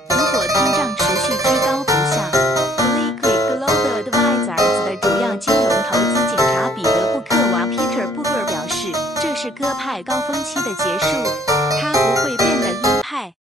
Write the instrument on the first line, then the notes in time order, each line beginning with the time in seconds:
harpsichord
0.10 F3 F4 D5
0.19 D#5
0.26 D5
0.34 D#5
0.41 D5
0.49 D#5
0.55 G3 D#4 D5
0.66 D#5
0.73 D5
0.99 F3 D4 C5
1.08 D5
1.16 C5
1.24 D5
1.31 C5
1.39 D5
1.44 D#3 C4 C5
1.55 D5
1.62 C5
1.88 D3 D4 A#4
2.12 D#4
2.33 C3 F4
2.56 D#4
2.78 A#2 D4
3.23 A2 F4
3.68 G#2 D#4 C5
4.13 A#2 D4
4.58 G#2 C4 D#5
5.03 G2 A#3
5.48 A2 C4 C5
5.70 D4
5.93 A#2 D#4
6.15 D4
6.38 C3 C4 A4
6.84 A2 D#4
7.31 A#2 D4 A#4
7.78 C4
8.25 D4
8.48 D#4
8.71 F4
8.94 D#4
9.16 D4
9.63 C4
10.10 D4
10.33 D#4
10.56 F4
10.79 D4
11.02 D#3 D#4 A#4
11.25 C5
11.48 D3 A#4 D5
11.71 D#5
11.94 C3 G#4 G5
12.16 F5
12.39 A#2 G4 D#5
12.62 D5
12.84 G#2 G#4 C5